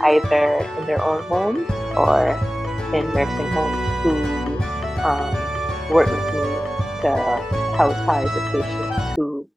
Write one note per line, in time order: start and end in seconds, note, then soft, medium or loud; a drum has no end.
0.00 0.10 C5 medium
0.09 0.23 E3 soft
0.09 0.24 C4 soft
0.09 0.23 E4 soft
0.09 0.24 E5 medium
0.09 bodhran medium
0.23 0.46 A2 medium
0.23 0.46 D3 medium
0.23 0.46 A3 medium
0.23 0.44 F#4 medium
0.23 0.45 D5 loud
0.23 bodhran medium
0.45 0.59 D3 soft
0.45 0.60 A3 soft
0.45 0.59 F#4 soft
0.45 0.59 B4 medium
0.45 bodhran medium
0.59 0.82 A2 medium
0.59 0.83 D3 medium
0.59 0.83 A3 medium
0.59 0.81 F#4 medium
0.59 0.97 A4 medium
0.59 bodhran medium
0.82 0.96 D3 soft
0.82 0.97 A3 soft
0.82 0.96 F#4 medium
0.82 bodhran medium
0.96 1.19 A2 medium
0.96 1.19 D3 soft
0.96 1.20 A3 medium
0.96 1.18 F#4 medium
0.96 1.52 D5 medium
0.96 bodhran medium
1.19 1.32 D3 soft
1.19 1.33 A3 soft
1.19 1.33 F#4 soft
1.19 bodhran medium
1.32 1.55 A2 medium
1.32 1.56 D3 medium
1.32 1.55 A3 medium
1.32 1.54 F#4 medium
1.32 1.53 B4 medium
1.32 1.44 B4 medium
1.32 bodhran medium
1.54 1.69 D3 soft
1.54 1.70 A3 medium
1.54 1.69 F#4 medium
1.54 1.69 A4 medium
1.54 1.70 A4 medium
1.54 bodhran medium
1.69 3.12 A1 medium
1.69 1.92 A2 medium
1.69 1.92 E3 medium
1.69 1.92 C#4 medium
1.69 1.90 E4 medium
1.69 1.92 C#5 medium
1.69 1.93 C#5 loud
1.69 bodhran medium
1.91 2.05 E3 soft
1.91 2.05 C#4 medium
1.91 2.05 E4 soft
1.91 2.04 E5 medium
1.91 2.06 E5 medium
1.91 bodhran medium
2.05 2.28 A2 medium
2.05 2.28 E3 medium
2.05 2.28 C#4 medium
2.05 2.26 E4 medium
2.05 2.27 F#5 medium
2.05 2.27 F#5 loud
2.05 bodhran medium
2.28 2.41 E3 soft
2.28 2.42 C#4 soft
2.28 2.42 E4 medium
2.28 2.42 E5 medium
2.28 2.43 E5 medium
2.28 bodhran medium
2.41 2.64 A2 medium
2.41 2.65 E3 medium
2.41 2.65 C#4 medium
2.41 2.63 E4 medium
2.41 2.65 C#5 medium
2.41 2.66 C#5 medium
2.41 bodhran medium
2.64 2.78 E3 soft
2.64 2.78 C#4 soft
2.64 2.78 E4 medium
2.64 2.79 B4 medium
2.64 2.80 B4 medium
2.64 bodhran medium
2.72 bodhran soft
2.78 3.01 A2 medium
2.78 3.01 E3 medium
2.78 3.01 C#4 medium
2.78 2.99 E4 medium
2.78 3.16 A4 medium
2.78 3.01 A4 medium
2.78 bodhran medium
3.01 3.15 E3 soft
3.01 3.15 C#4 medium
3.01 3.15 E4 medium
3.01 3.16 A4 medium
3.01 bodhran medium
3.08 bodhran soft
3.14 4.58 B1 medium
3.14 3.37 B2 medium
3.14 3.38 D3 medium
3.14 3.37 B3 medium
3.14 3.36 F#4 loud
3.14 4.42 B4 medium
3.14 4.43 B4 loud
3.14 bodhran medium
3.37 3.51 D3 soft
3.37 3.51 B3 soft
3.37 3.51 F#4 soft
3.37 bodhran medium
3.51 3.74 B2 medium
3.51 3.74 D3 medium
3.51 3.73 B3 medium
3.51 3.72 F#4 loud
3.51 bodhran medium
3.73 3.87 D3 medium
3.73 3.88 B3 medium
3.73 3.87 F#4 medium
3.73 bodhran medium
3.87 4.10 B2 medium
3.87 4.10 D3 medium
3.87 4.10 B3 medium
3.87 4.09 F#4 medium
3.87 bodhran medium
4.10 4.23 D3 medium
4.10 4.24 B3 medium
4.10 4.24 F#4 medium
4.10 bodhran medium
4.18 bodhran soft
4.23 4.46 B2 medium
4.23 4.47 D3 loud
4.23 4.46 B3 loud
4.23 4.45 F#4 loud
4.23 bodhran medium
4.46 4.60 D3 medium
4.46 4.61 B3 medium
4.46 4.60 F#4 medium
4.46 bodhran medium
4.53 bodhran soft
4.59 6.03 D2 medium
4.59 4.83 A2 medium
4.59 4.83 D3 medium
4.59 4.83 A3 medium
4.59 4.81 F#4 loud
4.59 4.84 D5 medium
4.59 4.82 D5 loud
4.59 bodhran medium
4.83 4.95 D3 soft
4.83 4.96 A3 medium
4.83 4.97 F#4 medium
4.83 4.96 E5 medium
4.83 4.98 E5 medium
4.83 bodhran medium
4.96 5.19 A2 medium
4.96 5.19 D3 medium
4.96 5.19 A3 medium
4.96 5.18 F#4 medium
4.96 5.19 F#5 loud
4.96 5.18 F#5 medium
4.96 bodhran medium
5.19 5.32 D3 soft
5.19 5.33 A3 medium
5.19 5.33 F#4 medium
5.19 5.34 F#5 medium
5.19 5.33 F#5 loud
5.19 bodhran medium
5.32 5.55 A2 medium
5.32 5.56 D3 medium
5.32 5.55 A3 medium
5.32 5.54 F#4 medium
5.32 5.71 D5 loud
5.32 5.71 D5 medium
5.32 bodhran medium
5.55 5.68 D3 soft
5.55 5.69 A3 soft
5.55 5.69 F#4 medium
5.55 bodhran medium
5.62 bodhran soft
5.69 5.92 A2 medium
5.69 5.92 D3 medium
5.69 5.92 A3 medium
5.69 5.90 F#4 medium
5.69 5.93 C#5 medium
5.69 5.91 C#5 loud
5.69 bodhran medium
5.91 6.05 D3 soft
5.91 6.06 A3 soft
5.91 6.06 F#4 medium
5.91 5.98 D5 medium
5.91 6.05 D5 loud
5.91 bodhran medium
5.99 bodhran soft
6.05 7.49 G1 medium
6.05 6.28 G2 medium
6.05 6.29 D3 medium
6.05 6.29 B3 medium
6.05 6.27 D4 loud
6.05 6.39 D5 medium
6.05 6.44 D5 loud
6.05 bodhran medium
6.28 6.42 D3 soft
6.28 6.43 B3 soft
6.28 6.42 D4 medium
6.28 bodhran medium
6.42 6.65 G2 medium
6.42 6.66 D3 medium
6.42 6.65 B3 medium
6.42 6.63 D4 medium
6.42 6.80 C#5 medium
6.42 6.64 C#5 loud
6.42 bodhran medium
6.65 6.78 D3 soft
6.65 6.79 B3 soft
6.65 6.79 D4 medium
6.65 6.80 C#5 medium
6.65 bodhran medium
6.78 7.01 G2 medium
6.78 7.02 D3 medium
6.78 7.02 B3 medium
6.78 7.00 D4 medium
6.78 7.13 D5 loud
6.78 bodhran medium
7.01 7.15 D3 soft
7.01 7.15 B3 medium
7.01 7.15 D4 medium
7.01 bodhran medium
7.09 bodhran soft
7.15 7.38 G2 medium
7.15 7.38 D3 medium
7.15 7.38 B3 medium
7.15 7.36 D4 medium
7.15 7.30 B4 medium
7.15 7.39 B4 loud
7.15 bodhran medium
7.37 7.52 D3 soft
7.37 7.52 B3 soft
7.37 7.52 D4 medium
7.37 7.50 A4 medium
7.37 7.51 A4 medium
7.37 bodhran medium
7.44 bodhran soft
7.51 8.95 A1 medium
7.51 7.75 A2 medium
7.51 7.75 E3 medium
7.51 7.75 C#4 medium
7.51 7.74 E4 medium
7.51 7.67 C#5 medium
7.51 7.75 C#5 loud
7.51 bodhran medium
7.68 7.74 F#5 medium
7.73 7.89 C#4 soft
7.73 7.88 E4 medium
7.73 7.88 E5 medium
7.73 7.87 E5 loud
7.73 bodhran medium
7.78 7.88 E3 soft
7.87 8.11 A2 medium
7.87 8.11 E3 medium
7.87 8.11 C#4 medium
7.87 8.10 E4 medium
7.87 8.11 F#5 medium
7.87 8.12 F#5 loud
7.87 bodhran medium
8.10 8.25 E3 medium
8.10 8.26 C#4 medium
8.10 8.25 E4 medium
8.10 8.22 E5 medium
8.10 8.23 E5 loud
8.10 bodhran medium
8.24 8.47 A2 medium
8.24 8.48 E3 medium
8.24 8.48 C#4 medium
8.24 8.51 E5 medium
8.24 8.55 E5 loud
8.24 bodhran medium
8.28 8.46 E4 medium
8.47 8.60 E3 soft
8.47 8.61 C#4 soft
8.47 8.61 E4 medium
8.47 bodhran medium
8.52 8.60 D5 medium
8.52 8.61 D5 medium
8.52 8.54 E5 medium
8.52 bodhran soft
8.60 8.84 A2 medium
8.60 8.84 E3 medium
8.60 8.84 C#4 medium
8.60 8.82 E4 medium
8.60 8.88 E5 medium
8.60 8.89 E5 loud
8.60 bodhran medium
8.83 8.98 E3 soft
8.83 8.98 C#4 medium
8.83 8.97 E4 medium
8.83 bodhran medium
8.89 8.97 G5 medium
8.89 8.97 G5 loud
8.89 bodhran soft
8.97 9.16 B1 medium
8.97 9.16 B2 medium
8.97 9.16 D3 medium
8.97 9.16 B3 medium
8.97 9.16 F#4 medium
8.97 9.16 F#5 medium
8.97 9.16 F#5 loud
8.97 bodhran medium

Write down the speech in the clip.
either in their own homes or in nursing homes who um, work with me to house palliative patients who